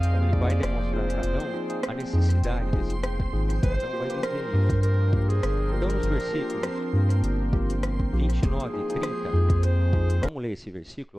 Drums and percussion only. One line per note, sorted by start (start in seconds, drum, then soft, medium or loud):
0.03 closed hi-hat medium
0.33 kick loud
0.50 closed hi-hat soft
0.63 cross-stick medium
0.63 closed hi-hat medium
1.10 closed hi-hat soft
1.23 closed hi-hat medium
1.40 closed hi-hat soft
1.70 closed hi-hat soft
1.83 cross-stick medium
1.83 closed hi-hat soft
2.00 closed hi-hat soft
2.30 closed hi-hat soft
2.44 closed hi-hat medium
2.73 kick loud
2.90 closed hi-hat soft
3.03 cross-stick medium
3.03 closed hi-hat medium
3.20 kick medium
3.50 closed hi-hat soft
3.63 kick loud
3.63 closed hi-hat medium
3.80 closed hi-hat soft
4.10 closed hi-hat soft
4.23 cross-stick medium
4.23 closed hi-hat soft
4.70 kick loud
4.70 closed hi-hat soft
4.83 closed hi-hat medium
5.13 kick loud
5.30 closed hi-hat soft
5.43 cross-stick medium
5.43 closed hi-hat soft
5.90 closed hi-hat soft
6.03 closed hi-hat medium
6.20 closed hi-hat soft
6.50 closed hi-hat soft
6.63 cross-stick medium
6.63 closed hi-hat soft
7.10 closed hi-hat soft
7.24 closed hi-hat medium
7.53 kick loud
7.70 closed hi-hat soft
7.83 cross-stick medium
7.83 closed hi-hat soft
8.00 kick medium
8.30 closed hi-hat soft
8.43 kick loud
8.43 closed hi-hat medium
8.60 closed hi-hat soft
8.90 closed hi-hat soft
9.03 cross-stick medium
9.03 closed hi-hat soft
9.50 kick loud
9.50 closed hi-hat soft
9.63 closed hi-hat medium
9.93 kick loud
10.10 closed hi-hat soft
10.23 cross-stick medium
10.23 closed hi-hat soft